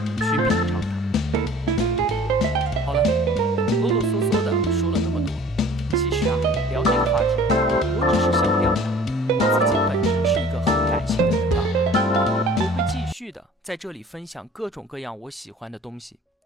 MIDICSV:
0, 0, Header, 1, 5, 480
1, 0, Start_track
1, 0, Tempo, 317965
1, 264, Time_signature, 4, 2, 24, 8
1, 19812, End_track
2, 0, Start_track
2, 0, Title_t, "Hollow-body jazz guitar"
2, 0, Program_c, 0, 26
2, 564, Note_on_c, 0, 50, 69
2, 576, Note_on_c, 0, 60, 65
2, 579, Note_on_c, 0, 65, 77
2, 583, Note_on_c, 0, 69, 78
2, 1189, Note_off_c, 0, 50, 0
2, 1194, Note_off_c, 0, 60, 0
2, 1196, Note_off_c, 0, 65, 0
2, 1198, Note_off_c, 0, 69, 0
2, 2017, Note_on_c, 0, 58, 73
2, 2023, Note_on_c, 0, 64, 79
2, 2033, Note_on_c, 0, 69, 81
2, 2173, Note_off_c, 0, 58, 0
2, 2176, Note_off_c, 0, 64, 0
2, 2181, Note_off_c, 0, 69, 0
2, 2531, Note_on_c, 0, 64, 82
2, 2683, Note_off_c, 0, 64, 0
2, 2718, Note_on_c, 0, 65, 75
2, 2992, Note_off_c, 0, 65, 0
2, 3000, Note_on_c, 0, 68, 81
2, 3158, Note_off_c, 0, 68, 0
2, 3187, Note_on_c, 0, 69, 73
2, 3464, Note_off_c, 0, 69, 0
2, 3470, Note_on_c, 0, 72, 85
2, 3634, Note_off_c, 0, 72, 0
2, 3688, Note_on_c, 0, 76, 80
2, 3817, Note_off_c, 0, 76, 0
2, 3853, Note_on_c, 0, 79, 107
2, 4013, Note_off_c, 0, 79, 0
2, 4013, Note_on_c, 0, 77, 82
2, 4140, Note_off_c, 0, 77, 0
2, 4169, Note_on_c, 0, 76, 89
2, 4440, Note_off_c, 0, 76, 0
2, 4447, Note_on_c, 0, 74, 90
2, 4604, Note_off_c, 0, 74, 0
2, 4651, Note_on_c, 0, 72, 78
2, 4921, Note_off_c, 0, 72, 0
2, 4935, Note_on_c, 0, 71, 74
2, 5088, Note_off_c, 0, 71, 0
2, 5118, Note_on_c, 0, 70, 74
2, 5395, Note_off_c, 0, 70, 0
2, 5404, Note_on_c, 0, 69, 91
2, 5563, Note_off_c, 0, 69, 0
2, 5616, Note_on_c, 0, 67, 76
2, 5884, Note_off_c, 0, 67, 0
2, 5893, Note_on_c, 0, 65, 82
2, 6048, Note_off_c, 0, 65, 0
2, 6091, Note_on_c, 0, 64, 74
2, 6362, Note_off_c, 0, 64, 0
2, 6365, Note_on_c, 0, 67, 74
2, 6524, Note_off_c, 0, 67, 0
2, 6554, Note_on_c, 0, 69, 103
2, 6819, Note_on_c, 0, 65, 83
2, 6834, Note_off_c, 0, 69, 0
2, 6991, Note_off_c, 0, 65, 0
2, 7044, Note_on_c, 0, 64, 76
2, 7921, Note_off_c, 0, 64, 0
2, 8960, Note_on_c, 0, 65, 75
2, 9234, Note_off_c, 0, 65, 0
2, 9240, Note_on_c, 0, 68, 85
2, 9402, Note_off_c, 0, 68, 0
2, 9441, Note_on_c, 0, 71, 84
2, 9717, Note_off_c, 0, 71, 0
2, 9728, Note_on_c, 0, 75, 98
2, 9886, Note_off_c, 0, 75, 0
2, 9911, Note_on_c, 0, 76, 91
2, 10192, Note_off_c, 0, 76, 0
2, 10200, Note_on_c, 0, 67, 49
2, 10361, Note_off_c, 0, 67, 0
2, 10396, Note_on_c, 0, 71, 82
2, 10666, Note_on_c, 0, 74, 94
2, 10674, Note_off_c, 0, 71, 0
2, 10834, Note_off_c, 0, 74, 0
2, 10871, Note_on_c, 0, 72, 90
2, 11138, Note_off_c, 0, 72, 0
2, 11144, Note_on_c, 0, 70, 88
2, 11312, Note_off_c, 0, 70, 0
2, 11342, Note_on_c, 0, 69, 69
2, 11633, Note_off_c, 0, 69, 0
2, 11633, Note_on_c, 0, 67, 90
2, 11829, Note_off_c, 0, 67, 0
2, 11829, Note_on_c, 0, 65, 81
2, 12597, Note_off_c, 0, 65, 0
2, 14033, Note_on_c, 0, 71, 97
2, 14195, Note_off_c, 0, 71, 0
2, 14228, Note_on_c, 0, 72, 86
2, 14507, Note_off_c, 0, 72, 0
2, 14519, Note_on_c, 0, 74, 106
2, 14677, Note_off_c, 0, 74, 0
2, 14717, Note_on_c, 0, 76, 102
2, 14990, Note_off_c, 0, 76, 0
2, 15009, Note_on_c, 0, 67, 76
2, 15162, Note_off_c, 0, 67, 0
2, 15187, Note_on_c, 0, 70, 88
2, 15465, Note_off_c, 0, 70, 0
2, 15468, Note_on_c, 0, 74, 98
2, 15630, Note_off_c, 0, 74, 0
2, 15647, Note_on_c, 0, 76, 103
2, 16084, Note_off_c, 0, 76, 0
2, 16894, Note_on_c, 0, 72, 94
2, 17062, Note_off_c, 0, 72, 0
2, 17102, Note_on_c, 0, 70, 77
2, 17381, Note_off_c, 0, 70, 0
2, 17383, Note_on_c, 0, 68, 84
2, 17547, Note_off_c, 0, 68, 0
2, 17589, Note_on_c, 0, 69, 75
2, 17723, Note_off_c, 0, 69, 0
2, 17735, Note_on_c, 0, 72, 85
2, 17876, Note_off_c, 0, 72, 0
2, 17909, Note_on_c, 0, 76, 84
2, 18043, Note_off_c, 0, 76, 0
2, 18059, Note_on_c, 0, 79, 102
2, 18339, Note_off_c, 0, 79, 0
2, 18353, Note_on_c, 0, 77, 97
2, 18540, Note_off_c, 0, 77, 0
2, 18540, Note_on_c, 0, 76, 81
2, 18810, Note_off_c, 0, 76, 0
2, 18816, Note_on_c, 0, 79, 84
2, 18982, Note_off_c, 0, 79, 0
2, 19029, Note_on_c, 0, 81, 98
2, 19300, Note_off_c, 0, 81, 0
2, 19306, Note_on_c, 0, 77, 96
2, 19504, Note_off_c, 0, 77, 0
2, 19504, Note_on_c, 0, 78, 99
2, 19812, Note_off_c, 0, 78, 0
2, 19812, End_track
3, 0, Start_track
3, 0, Title_t, "Tonewheel organ"
3, 0, Program_c, 1, 16
3, 314, Note_on_c, 1, 69, 92
3, 579, Note_on_c, 1, 72, 109
3, 587, Note_off_c, 1, 69, 0
3, 744, Note_off_c, 1, 72, 0
3, 770, Note_on_c, 1, 69, 98
3, 946, Note_off_c, 1, 69, 0
3, 10358, Note_on_c, 1, 62, 60
3, 10360, Note_on_c, 1, 64, 67
3, 10361, Note_on_c, 1, 69, 75
3, 10362, Note_on_c, 1, 59, 64
3, 10366, Note_on_c, 1, 55, 71
3, 10633, Note_off_c, 1, 62, 0
3, 10634, Note_off_c, 1, 64, 0
3, 10635, Note_off_c, 1, 59, 0
3, 10635, Note_off_c, 1, 69, 0
3, 10637, Note_off_c, 1, 55, 0
3, 11319, Note_on_c, 1, 55, 62
3, 11321, Note_on_c, 1, 57, 64
3, 11326, Note_on_c, 1, 60, 64
3, 11335, Note_on_c, 1, 64, 64
3, 11335, Note_on_c, 1, 72, 74
3, 11798, Note_off_c, 1, 55, 0
3, 11798, Note_off_c, 1, 57, 0
3, 11801, Note_off_c, 1, 60, 0
3, 11805, Note_off_c, 1, 64, 0
3, 11805, Note_off_c, 1, 72, 0
3, 12098, Note_on_c, 1, 62, 65
3, 12103, Note_on_c, 1, 60, 64
3, 12106, Note_on_c, 1, 53, 70
3, 12113, Note_on_c, 1, 69, 80
3, 12548, Note_off_c, 1, 62, 0
3, 12551, Note_off_c, 1, 60, 0
3, 12553, Note_off_c, 1, 53, 0
3, 12556, Note_off_c, 1, 69, 0
3, 12570, Note_on_c, 1, 62, 67
3, 12574, Note_on_c, 1, 53, 80
3, 12574, Note_on_c, 1, 59, 67
3, 12581, Note_on_c, 1, 64, 75
3, 12586, Note_on_c, 1, 69, 84
3, 13194, Note_off_c, 1, 62, 0
3, 13196, Note_off_c, 1, 53, 0
3, 13196, Note_off_c, 1, 59, 0
3, 13199, Note_off_c, 1, 64, 0
3, 13202, Note_off_c, 1, 69, 0
3, 14193, Note_on_c, 1, 56, 73
3, 14194, Note_on_c, 1, 59, 57
3, 14200, Note_on_c, 1, 63, 67
3, 14203, Note_on_c, 1, 65, 66
3, 14203, Note_on_c, 1, 70, 71
3, 14467, Note_off_c, 1, 56, 0
3, 14468, Note_off_c, 1, 59, 0
3, 14471, Note_off_c, 1, 63, 0
3, 14472, Note_off_c, 1, 65, 0
3, 14472, Note_off_c, 1, 70, 0
3, 14494, Note_on_c, 1, 62, 66
3, 14497, Note_on_c, 1, 55, 74
3, 14499, Note_on_c, 1, 58, 66
3, 14500, Note_on_c, 1, 64, 65
3, 14503, Note_on_c, 1, 69, 82
3, 14914, Note_off_c, 1, 62, 0
3, 14915, Note_off_c, 1, 55, 0
3, 14916, Note_off_c, 1, 58, 0
3, 14917, Note_off_c, 1, 64, 0
3, 14918, Note_off_c, 1, 69, 0
3, 16102, Note_on_c, 1, 55, 64
3, 16110, Note_on_c, 1, 62, 52
3, 16116, Note_on_c, 1, 58, 52
3, 16116, Note_on_c, 1, 64, 55
3, 16117, Note_on_c, 1, 69, 76
3, 16584, Note_off_c, 1, 55, 0
3, 16588, Note_off_c, 1, 62, 0
3, 16591, Note_off_c, 1, 58, 0
3, 16591, Note_off_c, 1, 64, 0
3, 16592, Note_off_c, 1, 69, 0
3, 18031, Note_on_c, 1, 64, 59
3, 18032, Note_on_c, 1, 60, 53
3, 18032, Note_on_c, 1, 65, 54
3, 18034, Note_on_c, 1, 69, 70
3, 18035, Note_on_c, 1, 55, 63
3, 18752, Note_off_c, 1, 60, 0
3, 18752, Note_off_c, 1, 64, 0
3, 18752, Note_off_c, 1, 65, 0
3, 18753, Note_off_c, 1, 69, 0
3, 18754, Note_off_c, 1, 55, 0
3, 19812, End_track
4, 0, Start_track
4, 0, Title_t, "Tonewheel organ"
4, 0, Program_c, 2, 16
4, 0, Note_on_c, 2, 44, 90
4, 248, Note_off_c, 2, 44, 0
4, 260, Note_on_c, 2, 45, 82
4, 729, Note_off_c, 2, 45, 0
4, 747, Note_on_c, 2, 41, 90
4, 1213, Note_off_c, 2, 41, 0
4, 1229, Note_on_c, 2, 43, 85
4, 1695, Note_off_c, 2, 43, 0
4, 1715, Note_on_c, 2, 38, 96
4, 2179, Note_off_c, 2, 38, 0
4, 2195, Note_on_c, 2, 36, 73
4, 2659, Note_off_c, 2, 36, 0
4, 2670, Note_on_c, 2, 34, 92
4, 2955, Note_off_c, 2, 34, 0
4, 2996, Note_on_c, 2, 34, 42
4, 3079, Note_off_c, 2, 34, 0
4, 3149, Note_on_c, 2, 33, 84
4, 3617, Note_off_c, 2, 33, 0
4, 3632, Note_on_c, 2, 38, 90
4, 4099, Note_off_c, 2, 38, 0
4, 4110, Note_on_c, 2, 36, 83
4, 4579, Note_off_c, 2, 36, 0
4, 4597, Note_on_c, 2, 40, 93
4, 5063, Note_off_c, 2, 40, 0
4, 5065, Note_on_c, 2, 43, 76
4, 5537, Note_off_c, 2, 43, 0
4, 5554, Note_on_c, 2, 46, 93
4, 6022, Note_off_c, 2, 46, 0
4, 6034, Note_on_c, 2, 45, 81
4, 6502, Note_off_c, 2, 45, 0
4, 6518, Note_on_c, 2, 43, 87
4, 6984, Note_off_c, 2, 43, 0
4, 7002, Note_on_c, 2, 41, 87
4, 7466, Note_off_c, 2, 41, 0
4, 7475, Note_on_c, 2, 40, 89
4, 7943, Note_off_c, 2, 40, 0
4, 7953, Note_on_c, 2, 38, 90
4, 8111, Note_off_c, 2, 38, 0
4, 8121, Note_on_c, 2, 36, 50
4, 8274, Note_on_c, 2, 33, 59
4, 8280, Note_off_c, 2, 36, 0
4, 8425, Note_off_c, 2, 33, 0
4, 8427, Note_on_c, 2, 36, 93
4, 8898, Note_off_c, 2, 36, 0
4, 8911, Note_on_c, 2, 37, 80
4, 9381, Note_off_c, 2, 37, 0
4, 9391, Note_on_c, 2, 39, 99
4, 9860, Note_off_c, 2, 39, 0
4, 9866, Note_on_c, 2, 36, 91
4, 10337, Note_off_c, 2, 36, 0
4, 10340, Note_on_c, 2, 35, 86
4, 10814, Note_off_c, 2, 35, 0
4, 10827, Note_on_c, 2, 33, 83
4, 11297, Note_off_c, 2, 33, 0
4, 11310, Note_on_c, 2, 36, 92
4, 11597, Note_off_c, 2, 36, 0
4, 11628, Note_on_c, 2, 36, 38
4, 11714, Note_off_c, 2, 36, 0
4, 11786, Note_on_c, 2, 38, 90
4, 12256, Note_off_c, 2, 38, 0
4, 12270, Note_on_c, 2, 41, 98
4, 12738, Note_off_c, 2, 41, 0
4, 12743, Note_on_c, 2, 43, 92
4, 13211, Note_on_c, 2, 45, 96
4, 13214, Note_off_c, 2, 43, 0
4, 13687, Note_off_c, 2, 45, 0
4, 13699, Note_on_c, 2, 48, 89
4, 14171, Note_off_c, 2, 48, 0
4, 14183, Note_on_c, 2, 45, 88
4, 14652, Note_off_c, 2, 45, 0
4, 14663, Note_on_c, 2, 43, 90
4, 15131, Note_off_c, 2, 43, 0
4, 15140, Note_on_c, 2, 41, 91
4, 15610, Note_off_c, 2, 41, 0
4, 15621, Note_on_c, 2, 40, 90
4, 16090, Note_off_c, 2, 40, 0
4, 16095, Note_on_c, 2, 38, 96
4, 16566, Note_off_c, 2, 38, 0
4, 16582, Note_on_c, 2, 36, 82
4, 16740, Note_off_c, 2, 36, 0
4, 16747, Note_on_c, 2, 34, 65
4, 16907, Note_off_c, 2, 34, 0
4, 16921, Note_on_c, 2, 31, 75
4, 17063, Note_off_c, 2, 31, 0
4, 17065, Note_on_c, 2, 40, 107
4, 17531, Note_off_c, 2, 40, 0
4, 17543, Note_on_c, 2, 41, 82
4, 18009, Note_off_c, 2, 41, 0
4, 18020, Note_on_c, 2, 43, 95
4, 18487, Note_off_c, 2, 43, 0
4, 18506, Note_on_c, 2, 45, 84
4, 18971, Note_off_c, 2, 45, 0
4, 18980, Note_on_c, 2, 41, 93
4, 19444, Note_on_c, 2, 39, 85
4, 19447, Note_off_c, 2, 41, 0
4, 19812, Note_off_c, 2, 39, 0
4, 19812, End_track
5, 0, Start_track
5, 0, Title_t, "Drums"
5, 94, Note_on_c, 9, 51, 52
5, 245, Note_off_c, 9, 51, 0
5, 264, Note_on_c, 9, 36, 23
5, 266, Note_on_c, 9, 51, 66
5, 415, Note_off_c, 9, 36, 0
5, 417, Note_off_c, 9, 51, 0
5, 748, Note_on_c, 9, 36, 20
5, 754, Note_on_c, 9, 38, 88
5, 754, Note_on_c, 9, 44, 61
5, 754, Note_on_c, 9, 51, 78
5, 899, Note_off_c, 9, 36, 0
5, 905, Note_off_c, 9, 38, 0
5, 905, Note_off_c, 9, 44, 0
5, 905, Note_off_c, 9, 51, 0
5, 1233, Note_on_c, 9, 36, 22
5, 1240, Note_on_c, 9, 51, 65
5, 1384, Note_off_c, 9, 36, 0
5, 1391, Note_off_c, 9, 51, 0
5, 1718, Note_on_c, 9, 36, 20
5, 1721, Note_on_c, 9, 38, 79
5, 1721, Note_on_c, 9, 44, 53
5, 1721, Note_on_c, 9, 51, 77
5, 1869, Note_off_c, 9, 36, 0
5, 1872, Note_off_c, 9, 38, 0
5, 1872, Note_off_c, 9, 44, 0
5, 1872, Note_off_c, 9, 51, 0
5, 2030, Note_on_c, 9, 51, 55
5, 2181, Note_off_c, 9, 51, 0
5, 2201, Note_on_c, 9, 36, 17
5, 2214, Note_on_c, 9, 51, 65
5, 2352, Note_off_c, 9, 36, 0
5, 2365, Note_off_c, 9, 51, 0
5, 2516, Note_on_c, 9, 38, 41
5, 2667, Note_off_c, 9, 38, 0
5, 2678, Note_on_c, 9, 36, 24
5, 2684, Note_on_c, 9, 38, 69
5, 2684, Note_on_c, 9, 44, 65
5, 2684, Note_on_c, 9, 51, 76
5, 2829, Note_off_c, 9, 36, 0
5, 2835, Note_off_c, 9, 38, 0
5, 2835, Note_off_c, 9, 44, 0
5, 2835, Note_off_c, 9, 51, 0
5, 2983, Note_on_c, 9, 51, 45
5, 3134, Note_off_c, 9, 51, 0
5, 3151, Note_on_c, 9, 51, 62
5, 3154, Note_on_c, 9, 36, 20
5, 3302, Note_off_c, 9, 51, 0
5, 3305, Note_off_c, 9, 36, 0
5, 3635, Note_on_c, 9, 38, 64
5, 3635, Note_on_c, 9, 44, 65
5, 3635, Note_on_c, 9, 51, 63
5, 3636, Note_on_c, 9, 36, 24
5, 3785, Note_off_c, 9, 38, 0
5, 3785, Note_off_c, 9, 44, 0
5, 3785, Note_off_c, 9, 51, 0
5, 3787, Note_off_c, 9, 36, 0
5, 3936, Note_on_c, 9, 51, 54
5, 4087, Note_off_c, 9, 51, 0
5, 4107, Note_on_c, 9, 51, 54
5, 4114, Note_on_c, 9, 36, 25
5, 4258, Note_off_c, 9, 51, 0
5, 4264, Note_off_c, 9, 36, 0
5, 4597, Note_on_c, 9, 36, 21
5, 4601, Note_on_c, 9, 38, 79
5, 4601, Note_on_c, 9, 44, 69
5, 4601, Note_on_c, 9, 51, 78
5, 4748, Note_off_c, 9, 36, 0
5, 4752, Note_off_c, 9, 38, 0
5, 4752, Note_off_c, 9, 44, 0
5, 4752, Note_off_c, 9, 51, 0
5, 5075, Note_on_c, 9, 36, 25
5, 5077, Note_on_c, 9, 51, 59
5, 5226, Note_off_c, 9, 36, 0
5, 5228, Note_off_c, 9, 51, 0
5, 5552, Note_on_c, 9, 38, 67
5, 5552, Note_on_c, 9, 44, 67
5, 5552, Note_on_c, 9, 51, 62
5, 5556, Note_on_c, 9, 36, 19
5, 5703, Note_off_c, 9, 38, 0
5, 5703, Note_off_c, 9, 44, 0
5, 5703, Note_off_c, 9, 51, 0
5, 5707, Note_off_c, 9, 36, 0
5, 5868, Note_on_c, 9, 51, 48
5, 6019, Note_off_c, 9, 51, 0
5, 6040, Note_on_c, 9, 36, 21
5, 6045, Note_on_c, 9, 51, 60
5, 6191, Note_off_c, 9, 36, 0
5, 6196, Note_off_c, 9, 51, 0
5, 6521, Note_on_c, 9, 36, 31
5, 6522, Note_on_c, 9, 38, 80
5, 6522, Note_on_c, 9, 44, 61
5, 6522, Note_on_c, 9, 51, 85
5, 6672, Note_off_c, 9, 36, 0
5, 6673, Note_off_c, 9, 38, 0
5, 6673, Note_off_c, 9, 44, 0
5, 6673, Note_off_c, 9, 51, 0
5, 6999, Note_on_c, 9, 51, 60
5, 7003, Note_on_c, 9, 36, 19
5, 7150, Note_off_c, 9, 51, 0
5, 7154, Note_off_c, 9, 36, 0
5, 7474, Note_on_c, 9, 38, 72
5, 7474, Note_on_c, 9, 44, 58
5, 7474, Note_on_c, 9, 51, 64
5, 7480, Note_on_c, 9, 36, 22
5, 7625, Note_off_c, 9, 38, 0
5, 7625, Note_off_c, 9, 44, 0
5, 7625, Note_off_c, 9, 51, 0
5, 7631, Note_off_c, 9, 36, 0
5, 7958, Note_on_c, 9, 51, 69
5, 7959, Note_on_c, 9, 36, 19
5, 8109, Note_off_c, 9, 51, 0
5, 8110, Note_off_c, 9, 36, 0
5, 8431, Note_on_c, 9, 38, 83
5, 8431, Note_on_c, 9, 44, 61
5, 8431, Note_on_c, 9, 51, 76
5, 8436, Note_on_c, 9, 36, 26
5, 8582, Note_off_c, 9, 38, 0
5, 8582, Note_off_c, 9, 44, 0
5, 8582, Note_off_c, 9, 51, 0
5, 8587, Note_off_c, 9, 36, 0
5, 8735, Note_on_c, 9, 51, 49
5, 8886, Note_off_c, 9, 51, 0
5, 8911, Note_on_c, 9, 51, 56
5, 8913, Note_on_c, 9, 36, 28
5, 9062, Note_off_c, 9, 51, 0
5, 9064, Note_off_c, 9, 36, 0
5, 9386, Note_on_c, 9, 38, 63
5, 9386, Note_on_c, 9, 44, 56
5, 9386, Note_on_c, 9, 51, 74
5, 9392, Note_on_c, 9, 36, 23
5, 9537, Note_off_c, 9, 38, 0
5, 9537, Note_off_c, 9, 44, 0
5, 9537, Note_off_c, 9, 51, 0
5, 9543, Note_off_c, 9, 36, 0
5, 9694, Note_on_c, 9, 51, 54
5, 9845, Note_off_c, 9, 51, 0
5, 9870, Note_on_c, 9, 51, 59
5, 9871, Note_on_c, 9, 36, 20
5, 10021, Note_off_c, 9, 36, 0
5, 10021, Note_off_c, 9, 51, 0
5, 10340, Note_on_c, 9, 38, 78
5, 10340, Note_on_c, 9, 44, 71
5, 10340, Note_on_c, 9, 51, 87
5, 10351, Note_on_c, 9, 36, 23
5, 10491, Note_off_c, 9, 38, 0
5, 10491, Note_off_c, 9, 44, 0
5, 10491, Note_off_c, 9, 51, 0
5, 10502, Note_off_c, 9, 36, 0
5, 10654, Note_on_c, 9, 51, 48
5, 10805, Note_off_c, 9, 51, 0
5, 10830, Note_on_c, 9, 51, 64
5, 10834, Note_on_c, 9, 36, 26
5, 10981, Note_off_c, 9, 51, 0
5, 10985, Note_off_c, 9, 36, 0
5, 11315, Note_on_c, 9, 36, 24
5, 11316, Note_on_c, 9, 38, 68
5, 11316, Note_on_c, 9, 44, 53
5, 11316, Note_on_c, 9, 51, 66
5, 11466, Note_off_c, 9, 36, 0
5, 11467, Note_off_c, 9, 38, 0
5, 11467, Note_off_c, 9, 44, 0
5, 11467, Note_off_c, 9, 51, 0
5, 11613, Note_on_c, 9, 51, 58
5, 11764, Note_off_c, 9, 51, 0
5, 11792, Note_on_c, 9, 36, 19
5, 11794, Note_on_c, 9, 51, 64
5, 11943, Note_off_c, 9, 36, 0
5, 11945, Note_off_c, 9, 51, 0
5, 12271, Note_on_c, 9, 36, 28
5, 12275, Note_on_c, 9, 38, 77
5, 12275, Note_on_c, 9, 44, 69
5, 12275, Note_on_c, 9, 51, 71
5, 12422, Note_off_c, 9, 36, 0
5, 12426, Note_off_c, 9, 38, 0
5, 12426, Note_off_c, 9, 44, 0
5, 12426, Note_off_c, 9, 51, 0
5, 12568, Note_on_c, 9, 51, 52
5, 12719, Note_off_c, 9, 51, 0
5, 12744, Note_on_c, 9, 51, 70
5, 12745, Note_on_c, 9, 36, 23
5, 12895, Note_off_c, 9, 51, 0
5, 12896, Note_off_c, 9, 36, 0
5, 13048, Note_on_c, 9, 36, 51
5, 13199, Note_off_c, 9, 36, 0
5, 13218, Note_on_c, 9, 38, 68
5, 13218, Note_on_c, 9, 44, 58
5, 13218, Note_on_c, 9, 51, 70
5, 13223, Note_on_c, 9, 36, 26
5, 13369, Note_off_c, 9, 38, 0
5, 13369, Note_off_c, 9, 44, 0
5, 13369, Note_off_c, 9, 51, 0
5, 13374, Note_off_c, 9, 36, 0
5, 13693, Note_on_c, 9, 51, 68
5, 13702, Note_on_c, 9, 36, 22
5, 13844, Note_off_c, 9, 51, 0
5, 13853, Note_off_c, 9, 36, 0
5, 14186, Note_on_c, 9, 36, 28
5, 14188, Note_on_c, 9, 38, 88
5, 14188, Note_on_c, 9, 44, 64
5, 14188, Note_on_c, 9, 51, 84
5, 14337, Note_off_c, 9, 36, 0
5, 14339, Note_off_c, 9, 38, 0
5, 14339, Note_off_c, 9, 44, 0
5, 14339, Note_off_c, 9, 51, 0
5, 14665, Note_on_c, 9, 51, 65
5, 14666, Note_on_c, 9, 36, 26
5, 14816, Note_off_c, 9, 51, 0
5, 14817, Note_off_c, 9, 36, 0
5, 15144, Note_on_c, 9, 36, 18
5, 15146, Note_on_c, 9, 38, 66
5, 15146, Note_on_c, 9, 44, 52
5, 15146, Note_on_c, 9, 51, 66
5, 15295, Note_off_c, 9, 36, 0
5, 15296, Note_off_c, 9, 38, 0
5, 15296, Note_off_c, 9, 44, 0
5, 15296, Note_off_c, 9, 51, 0
5, 15620, Note_on_c, 9, 51, 63
5, 15623, Note_on_c, 9, 36, 28
5, 15770, Note_off_c, 9, 51, 0
5, 15774, Note_off_c, 9, 36, 0
5, 16102, Note_on_c, 9, 38, 83
5, 16102, Note_on_c, 9, 44, 72
5, 16102, Note_on_c, 9, 51, 80
5, 16104, Note_on_c, 9, 36, 25
5, 16253, Note_off_c, 9, 38, 0
5, 16253, Note_off_c, 9, 44, 0
5, 16253, Note_off_c, 9, 51, 0
5, 16255, Note_off_c, 9, 36, 0
5, 16409, Note_on_c, 9, 51, 53
5, 16560, Note_off_c, 9, 51, 0
5, 16746, Note_on_c, 9, 38, 72
5, 16897, Note_off_c, 9, 38, 0
5, 16905, Note_on_c, 9, 47, 87
5, 17056, Note_off_c, 9, 47, 0
5, 17068, Note_on_c, 9, 38, 58
5, 17068, Note_on_c, 9, 44, 55
5, 17219, Note_off_c, 9, 38, 0
5, 17219, Note_off_c, 9, 44, 0
5, 17373, Note_on_c, 9, 36, 77
5, 17379, Note_on_c, 9, 49, 90
5, 17524, Note_off_c, 9, 36, 0
5, 17529, Note_off_c, 9, 49, 0
5, 17544, Note_on_c, 9, 36, 24
5, 17695, Note_off_c, 9, 36, 0
5, 18020, Note_on_c, 9, 38, 84
5, 18020, Note_on_c, 9, 44, 60
5, 18020, Note_on_c, 9, 51, 74
5, 18023, Note_on_c, 9, 36, 20
5, 18171, Note_off_c, 9, 38, 0
5, 18171, Note_off_c, 9, 44, 0
5, 18171, Note_off_c, 9, 51, 0
5, 18173, Note_off_c, 9, 36, 0
5, 18333, Note_on_c, 9, 51, 48
5, 18484, Note_off_c, 9, 51, 0
5, 18503, Note_on_c, 9, 36, 19
5, 18511, Note_on_c, 9, 51, 64
5, 18654, Note_off_c, 9, 36, 0
5, 18662, Note_off_c, 9, 51, 0
5, 18972, Note_on_c, 9, 38, 73
5, 18972, Note_on_c, 9, 44, 62
5, 18972, Note_on_c, 9, 51, 71
5, 18979, Note_on_c, 9, 36, 17
5, 19123, Note_off_c, 9, 38, 0
5, 19123, Note_off_c, 9, 44, 0
5, 19123, Note_off_c, 9, 51, 0
5, 19130, Note_off_c, 9, 36, 0
5, 19452, Note_on_c, 9, 51, 58
5, 19455, Note_on_c, 9, 36, 26
5, 19603, Note_off_c, 9, 51, 0
5, 19606, Note_off_c, 9, 36, 0
5, 19812, End_track
0, 0, End_of_file